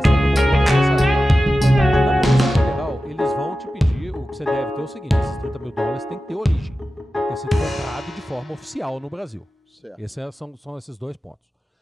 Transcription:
0.05 0.44 C#2 loud
0.05 0.36 C#4 medium
0.05 0.37 F4 medium
0.05 0.35 G#4 medium
0.05 0.38 G#4 loud
0.05 0.37 C#5 medium
0.05 kick loud
0.36 0.53 C#4 medium
0.36 0.53 F4 medium
0.36 0.52 G#4 medium
0.36 0.53 A#4 loud
0.36 0.51 C#5 medium
0.36 tambourine medium
0.52 0.65 C#2 medium
0.52 0.68 C#4 soft
0.52 0.68 F4 soft
0.52 0.70 G#4 medium
0.52 0.68 C#5 soft
0.67 0.94 C#3 loud
0.67 0.98 C#4 medium
0.67 1.01 F#4 medium
0.67 0.97 G#4 medium
0.67 0.99 C#5 medium
0.67 clap loud
0.98 1.25 C#2 medium
0.98 1.15 C#4 medium
0.98 1.15 F4 medium
0.98 1.14 G#4 medium
0.98 1.83 G#4 medium
0.98 1.13 C#5 medium
0.98 tambourine medium
1.15 1.61 C#4 soft
1.15 1.61 F4 soft
1.15 1.62 C#5 medium
1.30 kick loud
1.46 1.59 C#2 medium
1.61 1.74 C2 medium
1.61 1.78 C#4 medium
1.61 1.78 F4 medium
1.61 1.77 G#4 medium
1.61 1.76 C#5 medium
1.61 tambourine medium
1.77 1.90 C#2 medium
1.77 1.92 C#4 soft
1.77 1.93 F4 medium
1.77 1.93 C#5 medium
1.83 2.21 F#4 medium
1.93 2.19 C#2 medium
1.93 2.24 C#4 medium
1.93 2.25 F4 medium
1.93 2.23 G#4 medium
1.93 2.25 C#5 medium
2.23 2.37 C2 medium
2.23 2.40 C#4 medium
2.23 2.41 F4 medium
2.23 2.40 G#4 medium
2.23 2.40 C#5 medium
2.23 snare medium
2.40 2.56 C#4 soft
2.40 2.55 F4 medium
2.40 2.56 C#5 medium
2.40 snare medium
2.55 2.71 D#4 medium
2.55 2.71 F4 medium
2.55 2.70 G#4 medium
2.55 2.72 C#5 medium
2.55 kick loud
2.71 2.86 G#4 soft
2.87 3.04 D#4 medium
2.87 3.01 G#4 medium
3.03 3.18 D#4 soft
3.03 3.17 G#4 soft
3.18 3.50 D#4 medium
3.18 3.49 F4 medium
3.18 3.48 G#4 medium
3.18 3.51 C#5 medium
3.49 3.67 D#4 medium
3.49 3.65 G#4 medium
3.66 3.92 D#4 soft
3.66 3.91 G#4 soft
3.81 kick loud
4.14 4.30 D#4 medium
4.14 4.28 G#4 medium
4.29 4.46 D#4 medium
4.29 4.45 G#4 soft
4.46 4.78 D#4 medium
4.46 4.77 F4 medium
4.46 4.77 G#4 medium
4.46 4.79 C#5 medium
4.78 5.05 D#4 medium
4.78 5.04 G#4 medium
5.11 5.27 D#4 medium
5.11 5.26 F4 medium
5.11 5.25 G#4 medium
5.11 5.28 C#5 medium
5.11 kick loud
5.26 5.44 D#4 soft
5.26 5.42 G#4 soft
5.43 5.61 D#4 medium
5.43 5.59 G#4 medium
5.60 5.76 D#4 soft
5.60 5.76 G#4 soft
5.77 6.11 D#4 medium
5.77 6.10 F4 medium
5.77 6.10 G#4 medium
5.77 6.11 C#5 medium
6.11 6.29 D#4 medium
6.11 6.27 G#4 medium
6.28 6.57 D#4 medium
6.28 6.56 G#4 soft
6.46 kick medium
6.79 6.98 D#4 medium
6.79 6.96 G#4 medium
6.97 7.14 D#4 soft
6.97 7.13 G#4 soft
7.14 7.33 D#4 medium
7.14 7.33 F4 medium
7.14 7.31 G#4 medium
7.14 7.34 C#5 medium
7.32 7.51 D#4 soft
7.32 7.46 G#4 soft
7.47 10.77 G#4 medium
7.51 10.77 D#4 medium
7.51 kick medium
7.51 crash medium
7.56 10.77 F4 medium
7.61 10.77 C#5 medium

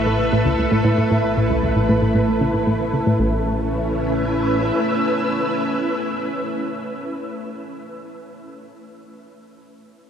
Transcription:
0.00 1.08 A1 medium
0.00 3.19 A3 medium
0.00 3.21 A3 medium
0.00 3.19 E4 medium
0.00 3.20 A4 medium
0.00 3.19 B4 medium
0.00 3.19 E5 medium
0.06 0.17 A2 medium
0.33 0.40 A2 medium
0.45 0.53 C#2 medium
0.58 0.63 C#2 medium
0.71 0.76 A2 medium
0.84 0.89 A2 medium
0.98 1.05 A2 medium
1.11 3.17 A1 medium
1.11 1.22 A2 medium
1.37 1.44 A2 medium
1.50 1.57 C#2 medium
1.63 1.67 C#2 medium
1.76 1.80 A2 medium
1.89 1.93 A2 medium
2.02 2.09 A2 medium
2.15 2.26 A2 medium
2.41 2.52 C#3 medium
2.54 2.58 A2 medium
2.67 2.74 A2 medium
2.93 3.00 C#3 medium
3.07 3.14 A2 medium
3.19 4.72 A1 medium
3.19 3.44 A1 medium
3.19 7.54 A3 medium
3.28 7.62 C#4 medium
3.36 7.70 E4 medium
3.44 7.78 B4 medium
3.51 7.85 E5 medium

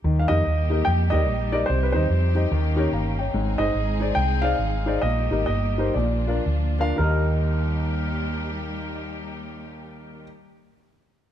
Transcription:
0.04 0.26 D#2 medium
0.04 0.67 D#3 medium
0.04 2.48 G3 medium
0.04 1.67 A#3 soft
0.04 2.49 D#4 soft
0.04 1.67 G4 medium
0.19 0.29 F5 medium
0.28 0.43 F2 medium
0.28 0.41 D#4 medium
0.28 0.41 G4 medium
0.28 0.41 A#4 medium
0.28 0.87 D#5 medium
0.28 0.41 D#5 medium
0.46 0.81 D#2 medium
0.70 0.82 D#4 medium
0.70 0.82 G4 medium
0.70 0.82 A#4 medium
0.70 0.83 D#5 medium
0.85 1.09 F2 medium
0.85 0.91 G5 medium
1.10 1.28 D#2 medium
1.10 1.23 D#4 medium
1.10 1.23 G4 medium
1.10 1.24 A#4 medium
1.10 1.24 D5 medium
1.10 1.54 D#5 medium
1.28 1.63 A#1 medium
1.52 1.64 D#4 medium
1.52 1.64 G4 medium
1.52 1.65 A#4 medium
1.52 1.67 D5 medium
1.52 1.65 D#5 medium
1.66 1.91 C2 medium
1.66 2.32 C3 soft
1.66 2.50 C4 medium
1.66 3.32 G4 medium
1.66 1.85 C5 medium
1.83 1.93 B4 medium
1.93 2.08 D#2 medium
1.93 2.06 D#4 medium
1.93 2.06 G4 medium
1.93 2.32 C5 medium
1.93 2.06 C5 medium
1.93 2.06 D#5 medium
2.10 2.45 F2 medium
2.35 2.46 D#4 medium
2.35 2.47 G4 medium
2.35 2.47 C5 medium
2.35 2.47 D#5 medium
2.51 2.86 D#2 medium
2.51 3.14 D#3 medium
2.51 3.32 A#3 medium
2.51 3.32 C#4 medium
2.51 5.92 D#4 medium
2.76 2.88 D#4 medium
2.76 2.88 G4 medium
2.76 2.88 A#4 medium
2.76 2.88 C#5 medium
2.93 3.27 G1 medium
2.93 3.17 F5 soft
2.93 3.17 A#5 medium
3.19 3.58 C#5 medium
3.19 3.57 G5 medium
3.33 3.55 G#1 medium
3.33 3.97 G#2 medium
3.33 5.01 G#3 medium
3.33 5.01 C4 medium
3.33 5.01 G#4 medium
3.58 3.72 G1 medium
3.58 3.70 D#4 medium
3.58 3.71 G#4 medium
3.58 3.71 C5 medium
3.58 3.97 D#5 medium
3.58 3.71 D#5 medium
3.75 4.10 G#1 medium
4.00 4.12 D#4 medium
4.00 4.12 G#4 medium
4.00 4.12 C5 medium
4.00 4.13 D5 medium
4.15 4.52 C2 medium
4.15 4.43 G5 medium
4.42 4.54 D#4 medium
4.42 4.55 G#4 medium
4.42 4.55 C5 soft
4.42 4.55 D5 medium
4.42 5.04 F5 medium
4.59 4.96 G#1 medium
4.86 4.98 D#4 medium
4.86 4.98 G#4 medium
4.86 4.99 C5 medium
4.86 4.99 D5 medium
5.02 5.27 A#1 medium
5.02 5.74 A#2 soft
5.02 5.95 G3 medium
5.02 6.98 A#3 soft
5.02 5.95 G4 medium
5.02 5.44 D#5 medium
5.31 5.46 G#1 medium
5.31 5.44 D#4 medium
5.31 5.44 G4 medium
5.31 5.44 A#4 medium
5.31 5.44 D#5 medium
5.46 5.89 G1 medium
5.46 5.96 D#5 medium
5.78 5.91 D#4 medium
5.78 5.91 G4 medium
5.78 5.92 A#4 medium
5.78 5.92 C5 medium
5.94 6.38 A#1 medium
5.94 6.75 A#2 medium
5.94 6.98 F3 medium
5.94 6.98 D4 medium
5.94 6.98 F4 medium
5.94 6.74 D5 medium
6.27 6.41 D4 medium
6.27 6.41 F4 medium
6.27 6.41 A#4 medium
6.27 6.42 D5 medium
6.46 6.91 D2 medium
6.79 6.94 D4 medium
6.79 6.94 F4 medium
6.79 6.94 A#4 medium
6.79 6.94 F5 medium
6.96 10.24 D#2 medium
6.96 10.25 G3 medium
6.96 10.25 A#3 medium
6.96 10.21 D#4 medium
6.96 10.25 D#4 soft
6.96 10.23 G4 medium
6.96 10.24 G4 medium
6.96 10.23 A#4 medium
7.01 10.26 A#4 medium
7.01 10.28 D#5 medium

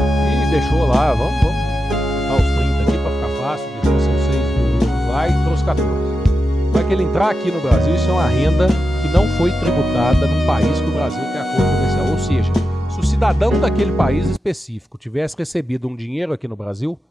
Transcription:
0.00 0.65 C#2 loud
0.00 1.38 C#3 medium
0.00 1.87 C#3 medium
0.00 1.80 G#3 medium
0.00 1.90 G#3 medium
0.00 1.91 C#4 medium
0.00 1.81 F4 medium
0.00 1.92 F4 medium
0.00 3.80 G#4 medium
0.00 1.93 G#4 medium
0.00 1.81 C#5 medium
0.00 3.80 C#5 medium
0.00 3.81 F5 medium
0.00 0.94 G#5 loud
0.00 1.86 C#6 medium
0.44 closed hi-hat medium
0.70 1.38 B1 medium
0.93 1.94 G#5 loud
0.93 snare loud
0.93 closed hi-hat medium
1.41 2.35 G#1 medium
1.41 kick loud
1.41 closed hi-hat medium
1.68 snare soft
1.89 3.81 C#3 medium
1.89 2.82 G#3 medium
1.89 3.83 G#3 medium
1.89 3.85 C#4 medium
1.89 2.83 F4 medium
1.89 2.83 G#4 medium
1.89 2.88 F5 loud
1.89 3.83 B5 medium
1.89 closed hi-hat medium
1.93 3.85 F4 medium
1.93 3.87 G#4 medium
2.39 3.32 C#2 medium
2.39 kick medium
2.39 closed hi-hat medium
2.86 3.79 G#3 medium
2.86 3.79 F4 medium
2.86 3.79 G#4 medium
2.86 3.81 C#5 medium
2.86 snare loud
2.86 closed hi-hat medium
3.35 closed hi-hat medium
3.59 closed hi-hat soft
3.82 4.52 C#2 loud
3.82 5.75 C#3 medium
3.82 5.26 C#3 medium
3.82 5.69 G#3 medium
3.82 5.76 A#3 medium
3.82 5.77 C#4 medium
3.82 14.36 F#4 medium
3.82 5.69 F#4 medium
3.82 7.68 A#4 medium
3.82 5.76 G#5 medium
3.82 7.68 C#6 medium
3.82 closed hi-hat loud
3.86 5.77 F#4 medium
3.86 5.78 G#4 medium
3.86 5.69 A#4 medium
3.86 4.79 C#5 medium
4.32 closed hi-hat medium
4.56 5.25 B1 medium
4.80 snare loud
4.80 closed hi-hat medium
4.84 5.75 F#5 medium
5.29 6.22 C#2 loud
5.29 closed hi-hat medium
5.54 snare soft
5.76 6.74 C#3 medium
5.76 6.69 G#3 medium
5.76 6.71 A#3 medium
5.76 6.74 C#4 medium
5.76 6.75 F#4 medium
5.76 6.70 F#4 medium
5.76 6.70 G#4 medium
5.76 6.75 G#4 medium
5.76 7.69 A#5 medium
5.76 closed hi-hat medium
6.26 7.19 C#2 loud
6.26 kick loud
6.26 closed hi-hat medium
6.73 7.66 G#3 medium
6.73 7.70 A#3 medium
6.73 7.71 C#4 medium
6.73 7.66 F#4 medium
6.73 7.71 F#4 medium
6.73 7.67 G#4 medium
6.73 7.72 G#4 medium
6.73 snare loud
6.73 closed hi-hat medium
6.99 closed hi-hat soft
7.23 7.74 C#5 medium
7.23 closed hi-hat medium
7.47 closed hi-hat soft
7.70 8.40 D#2 loud
7.70 9.16 D#3 medium
7.70 9.13 D#3 medium
7.70 9.64 F#3 medium
7.70 11.54 B3 medium
7.70 9.16 B3 medium
7.70 9.55 B3 medium
7.70 9.15 D#4 medium
7.70 9.55 D#4 medium
7.70 9.14 C#5 medium
7.70 9.56 C#5 medium
7.70 11.54 D#5 medium
7.70 8.69 D#5 loud
7.70 14.36 C#6 medium
7.70 kick loud
7.70 closed hi-hat medium
8.19 closed hi-hat medium
8.44 9.13 C#2 medium
8.68 9.69 F5 medium
8.68 snare loud
8.68 closed hi-hat medium
9.15 10.09 F#1 medium
9.15 9.64 B3 soft
9.15 9.64 D#4 soft
9.15 9.64 C#5 soft
9.15 kick loud
9.15 closed hi-hat medium
9.42 snare soft
9.64 10.61 D#3 medium
9.64 10.60 F#3 medium
9.64 10.57 B3 medium
9.64 10.60 B3 medium
9.64 10.57 D#4 medium
9.64 10.61 D#4 medium
9.64 10.57 C#5 medium
9.64 10.63 C#5 medium
9.64 11.11 D#5 loud
9.64 closed hi-hat medium
10.13 11.06 D#2 medium
10.13 kick loud
10.13 closed hi-hat medium
10.60 11.57 F#3 medium
10.60 11.58 B3 soft
10.60 11.54 B3 medium
10.60 10.69 D4 soft
10.60 11.59 D#4 medium
10.60 11.55 A#4 medium
10.60 11.61 C#5 medium
10.60 snare loud
10.60 closed hi-hat medium
10.69 11.57 D#4 medium
10.86 closed hi-hat soft
11.10 12.52 F#5 loud
11.10 closed hi-hat medium
11.57 12.27 F#1 loud
11.57 13.50 F#3 medium
11.57 13.42 G#3 medium
11.57 13.51 A#3 medium
11.57 13.52 C#4 medium
11.57 13.42 F#4 medium
11.57 13.51 F#4 medium
11.57 14.36 A#4 medium
11.57 13.43 A#4 medium
11.57 14.36 G#5 medium
11.57 closed hi-hat medium
11.62 13.53 G#4 medium
12.07 closed hi-hat medium
12.30 12.99 F1 medium
12.54 snare loud
12.54 closed hi-hat medium
13.03 13.96 C#2 loud
13.03 closed hi-hat medium
13.29 snare soft
13.51 14.36 F#3 medium
13.51 14.36 G#3 medium
13.51 14.36 A#3 medium
13.51 14.36 C#4 medium
13.51 14.36 F#4 medium
13.51 14.36 G#4 medium
13.51 snare medium
13.78 snare medium
14.00 14.36 F#1 medium
14.00 high tom medium
14.25 high tom medium

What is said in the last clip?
E deixou lá, vamos, vamos chutar os 30 aqui para ficar fácil, deixou seus 6 mil euros lá e trouxe 14. Na hora que ele entrar aqui no Brasil, isso é uma renda que não foi tributada num país que o Brasil tem acordo comercial. Ou seja, se o cidadão daquele país específico tivesse recebido um dinheiro aqui no Brasil,